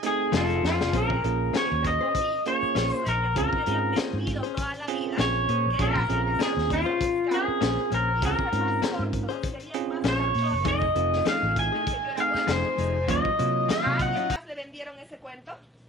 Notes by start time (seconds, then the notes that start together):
Already playing: G#4 D#5 G#5
0.03 A3 C4 D#4 G#4, closed hi-hat
0.32 F1 F3 A3 D#4 G#4, snare, closed hi-hat
0.36 F4 A4
0.49 closed hi-hat
0.63 F2 F4, snare
0.76 F1 G#4
0.81 snare
0.93 A#1 A#3 C4 C#4 F4 G#4 A#4 C5, kick, closed hi-hat
1.10 kick
1.24 A#1 A#3 C#4 F4 G#4, closed hi-hat
1.54 A#3 C#4 G#4 C5 C#5, muted fingered electric bass stroke, snare, closed hi-hat
1.72 D#2
1.85 D#5, kick, closed hi-hat
2.01 C#4 G#4 C5
2.15 kick, closed hi-hat
2.45 A#3 C#4 F4 G#4 C#5, closed hi-hat
2.62 muted fingered electric bass stroke
2.75 A#1 A#3 C#4 G#4 C5, snare, closed hi-hat
2.92 C5
3.06 A#1 A#4, closed hi-hat
3.36 C#2 C4 C#4 F4 G#4 A#4, kick, closed hi-hat
3.53 kick
3.66 G#2 C4 C#4 F4 G#4, closed hi-hat
3.96 A#3 C#4 G#4 C5, muted fingered electric bass stroke, snare, closed hi-hat
4.13 G#2
4.27 kick, closed hi-hat
4.43 C#4 G#4 C5, closed hi-hat
4.57 kick, closed hi-hat
4.74 closed hi-hat
4.88 C4 C#4 F4 G#4, closed hi-hat
5.18 A#1 A#3 C#4 G#4 C5 C#5, snare, closed hi-hat
5.48 A#2 A#3 C#4 G#4 C5, closed hi-hat
5.66 A#1
5.79 A#1 C4 C#4 F4 G#4 A#4, kick, closed hi-hat
5.96 kick
6.09 A#1 C4 C#4 F4 G#4, closed hi-hat
6.39 A#3 C#4 G#4 C5, snare, closed hi-hat
6.57 D#2, snare
6.70 F4, kick, closed hi-hat
6.86 C#4 G#4 C5
7.01 kick, closed hi-hat
7.31 C4 C#4 F4 G#4 A#4, closed hi-hat
7.48 muted fingered electric bass stroke
7.61 A#1 A#3 C#4 G#4 C5, snare, closed hi-hat
7.91 A#1 A#3 C#4 G#4 A#4 C5, closed hi-hat
8.22 C#2 C4 C#4 F4 G#4 A#4, kick, closed hi-hat
8.39 muted fingered electric bass stroke, kick
8.53 G#2 C4 C#4 F4 A#4, closed hi-hat
8.82 A#3 C#4 G#4 C5, muted fingered electric bass stroke, snare, closed hi-hat
8.99 G#2
9.13 kick, closed hi-hat
9.29 C#4 G#4 C5, closed hi-hat
9.43 kick, closed hi-hat
9.60 closed hi-hat
9.74 C4 C#4 F4 G#4, closed hi-hat
10.04 A#1 A#3 C#4 G#4 C5, snare, closed hi-hat
10.08 C#5
10.34 A#2, open hi-hat
10.52 F#1
10.65 F1 F3 A3 C4 D#4 G#4 D#5 G#5, kick, closed hi-hat
10.82 kick
10.96 F1 A3 C4 D#4 F4, closed hi-hat
11.13 snare
11.25 F3 A3 D#4 G#4 F5, muted fingered electric bass stroke, snare, closed hi-hat
11.43 A1
11.56 G#5, kick, closed hi-hat
11.72 A3 D#4 G#4
11.87 kick, closed hi-hat
12.17 A3 C4 D#4 G#4 F5, closed hi-hat
12.34 muted fingered electric bass stroke, snare
12.47 F1 F3 A3 D#4 G#4 C5, snare, closed hi-hat
12.77 F1 F3 A3 D#4 G#4, closed hi-hat
13.08 D#2 D#3 F#3 A#3 C#4 D#4 F4 C#5 D#5, kick, closed hi-hat
13.25 kick
13.39 C3 F#3 A#3 F4 C#5, closed hi-hat
13.68 D#3 F#3 C#4 F4 F5, muted fingered electric bass stroke, snare, closed hi-hat
13.86 C3
13.99 F#5, kick, closed hi-hat
14.16 F#3 C#4 F4, closed hi-hat
14.30 kick, closed hi-hat